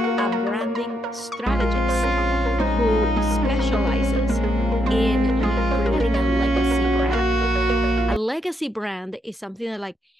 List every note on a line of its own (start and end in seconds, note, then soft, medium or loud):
0.00 1.49 A#3 loud
0.00 1.48 F4 loud
0.00 0.33 F#4 loud
0.00 1.48 F#4 medium
0.00 0.05 A#4 medium
0.00 0.12 F5 medium
0.05 0.21 A#4 medium
0.18 0.30 C#5 loud
0.32 0.40 A#4 loud
0.47 0.54 C#5 medium
0.61 0.72 C#5 medium
0.75 0.83 A#5 medium
1.04 1.08 A#4 medium
1.32 1.36 C#6 loud
1.46 5.96 A#1 medium
1.46 1.73 G#3 medium
1.46 2.60 F4 loud
1.46 1.54 G#4 medium
1.60 1.68 A#4 loud
1.75 2.01 C4 medium
1.89 2.00 C5 medium
2.03 2.30 C#4 loud
2.03 2.07 A#4 medium
2.17 2.22 G#4 medium
2.31 2.58 C#4 loud
2.46 2.53 A#4 medium
2.59 2.86 G#3 medium
2.59 3.45 D#4 loud
2.59 2.67 C5 loud
2.88 3.15 F4 medium
3.03 3.14 A#4 medium
3.16 3.43 G#3 loud
3.16 3.24 G#4 loud
3.31 3.38 A#4 medium
3.44 3.71 C4 loud
3.44 4.30 C#4 loud
3.44 3.56 C5 medium
3.59 3.63 A#4 medium
3.73 4.00 G#3 medium
3.73 3.80 G#4 medium
3.87 3.94 A#4 loud
4.01 4.28 C#4 medium
4.16 4.27 C5 medium
4.28 4.56 G#3 loud
4.28 4.84 A#3 medium
4.28 4.34 A#4 medium
4.44 4.48 G#4 medium
4.58 4.74 F4 medium
4.72 4.79 A#4 medium
4.85 5.13 G#3 loud
4.85 5.43 C4 loud
4.85 4.94 C5 loud
5.15 5.41 C4 medium
5.29 5.40 A#4 medium
5.42 5.69 G#3 loud
5.42 5.85 F4 loud
5.42 5.50 G#4 loud
5.57 5.64 A#4 medium
5.71 5.98 C#4 loud
5.71 5.82 C5 medium
5.86 5.90 A#4 medium
5.92 6.00 D#4 medium
5.99 8.16 A#1 medium
5.99 6.26 A#3 medium
5.99 7.12 C#4 loud
5.99 6.07 A#4 loud
6.14 6.21 C#5 loud
6.28 6.54 F4 medium
6.43 6.53 F5 medium
6.56 6.83 F#4 loud
6.56 6.61 C#5 medium
6.71 6.75 A#4 medium
6.84 7.11 F#4 loud
6.99 7.06 C#5 medium
7.11 7.39 A#3 loud
7.11 8.16 F#4 loud
7.11 7.20 F5 loud
7.41 7.68 A#4 medium
7.55 7.66 C#5 medium
7.69 7.96 A#3 loud
7.69 7.77 A#4 loud
7.84 7.91 C#5 medium
7.97 8.16 F4 medium
7.97 8.09 F5 medium
8.12 8.16 C#5 medium